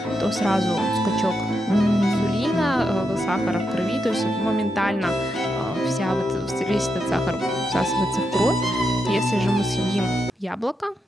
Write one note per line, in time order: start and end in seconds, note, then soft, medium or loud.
0.05 0.30 A1 medium
0.05 0.21 A3 medium
0.05 0.21 C4 medium
0.05 0.21 D#4 medium
0.05 0.37 E5 medium
0.35 0.57 A3 medium
0.35 0.57 C4 medium
0.35 0.57 E4 medium
0.35 0.48 F#5 medium
0.46 0.71 A1 medium
0.46 0.76 G5 medium
0.74 0.93 A3 medium
0.74 0.93 C4 medium
0.74 0.90 A5 medium
0.74 0.79 B5 medium
0.79 0.94 E4 medium
0.88 1.01 A2 medium
0.88 1.12 B5 medium
1.08 1.21 A1 medium
1.08 1.29 A3 medium
1.08 1.29 C4 soft
1.08 1.29 E4 medium
1.08 1.32 A5 medium
1.29 1.54 A1 medium
1.29 1.54 F#5 medium
1.48 1.60 A3 medium
1.48 1.60 C4 medium
1.48 1.60 E4 medium
1.48 1.72 G5 medium
1.69 1.96 E1 medium
1.69 1.86 G3 medium
1.69 1.86 B3 medium
1.69 1.86 E4 medium
1.73 1.82 E5 loud
1.80 1.88 D#5 medium
1.86 2.04 E5 medium
2.01 2.22 G3 medium
2.01 2.22 B3 medium
2.01 2.23 E4 medium
2.01 2.14 F#5 medium
2.12 2.37 E1 medium
2.12 2.46 E5 medium
2.42 2.58 G3 medium
2.42 2.58 B3 medium
2.42 2.59 E4 medium
2.42 2.54 D#5 medium
2.54 2.66 E2 medium
2.54 3.20 E5 medium
2.74 2.87 E1 loud
2.74 2.95 G3 medium
2.74 2.95 B3 medium
2.74 2.95 E4 medium
2.95 3.20 G1 medium
3.14 3.25 G3 medium
3.14 3.26 B3 medium
3.14 3.26 E4 medium
3.19 3.61 F#5 medium
3.35 3.61 A1 medium
3.35 3.52 A3 medium
3.35 3.52 C4 medium
3.35 3.52 E4 medium
3.60 4.14 E5 loud
3.67 3.88 A3 medium
3.67 3.88 C4 medium
3.67 3.88 E4 medium
3.78 4.03 A1 medium
4.10 4.25 A3 medium
4.10 4.25 C4 medium
4.10 4.25 E4 medium
4.10 4.21 G5 medium
4.19 4.31 A2 medium
4.19 4.78 A5 medium
4.40 4.53 A1 medium
4.40 4.60 A3 medium
4.40 4.61 C4 medium
4.40 4.61 E4 medium
4.61 4.85 G2 medium
4.81 4.91 A3 medium
4.81 4.92 C4 medium
4.81 4.92 D#4 medium
5.02 5.27 C2 medium
5.02 5.18 G3 medium
5.02 5.18 C4 medium
5.02 5.18 E4 medium
5.02 5.31 E5 loud
5.33 5.54 G3 medium
5.33 5.54 C4 medium
5.33 5.54 E4 medium
5.33 5.37 F#5 medium
5.33 5.41 G5 medium
5.40 5.68 C2 medium
5.40 5.46 F#5 medium
5.44 5.74 E5 medium
5.75 5.90 G3 medium
5.75 5.90 C4 medium
5.75 5.90 E4 medium
5.75 5.87 D#5 medium
5.84 5.97 C3 medium
5.84 6.49 E5 medium
6.05 6.17 C2 medium
6.05 6.26 G3 medium
6.05 6.26 C4 medium
6.05 6.26 G4 medium
6.25 6.50 C2 medium
6.47 6.57 G3 medium
6.47 6.58 C4 medium
6.47 6.58 G4 medium
6.47 6.71 F#5 medium
6.67 6.92 C2 medium
6.67 6.83 G3 medium
6.67 6.83 C4 medium
6.67 6.84 G4 medium
6.67 7.02 E5 loud
6.99 7.19 G3 medium
6.99 7.19 C4 medium
6.99 7.20 E4 medium
6.99 7.09 D#5 medium
7.08 7.33 C2 loud
7.08 7.38 E5 medium
7.40 7.56 G3 medium
7.40 7.55 C4 medium
7.40 7.56 F#4 medium
7.40 7.50 F#5 medium
7.49 7.62 C3 medium
7.49 7.73 G5 medium
7.70 7.83 C2 loud
7.70 7.92 G3 medium
7.70 7.92 C4 medium
7.70 7.92 E4 medium
7.70 7.76 A5 medium
7.70 7.82 B5 medium
7.80 7.92 A5 medium
7.90 8.15 C2 medium
7.90 8.11 B5 medium
8.13 8.23 G3 medium
8.13 8.23 C4 medium
8.13 8.23 E4 medium
8.13 8.35 A5 medium
8.32 8.57 B1 medium
8.32 8.48 F#3 medium
8.32 8.48 B3 medium
8.32 8.48 D#4 medium
8.32 8.63 B5 loud
8.62 8.83 F#3 medium
8.62 8.83 B3 medium
8.62 8.83 D#4 medium
8.62 8.73 C6 medium
8.74 8.98 B1 medium
8.74 8.98 B5 loud
8.98 9.08 B5 medium
9.05 9.20 F#3 medium
9.05 9.21 B3 medium
9.05 9.21 D#4 medium
9.05 9.47 A5 loud
9.14 9.27 B2 medium
9.35 9.48 B1 medium
9.35 9.56 F#3 medium
9.35 9.56 B3 medium
9.35 9.56 F#4 medium
9.48 9.59 A5 medium
9.56 9.81 B1 medium
9.56 10.00 G5 medium
9.78 9.87 F#3 medium
9.78 9.88 B3 medium
9.78 9.88 D#4 medium
9.98 10.22 B1 medium
9.98 10.13 F#3 medium
9.98 10.13 B3 medium
9.98 10.13 D#4 medium
9.98 10.29 F#5 loud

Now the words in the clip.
то сразу скачок инсулина, mm сахара в крови, то есть моментально э, вся вот, весь этот сахар всасывается в кровь. Если же мы съедим яблоко,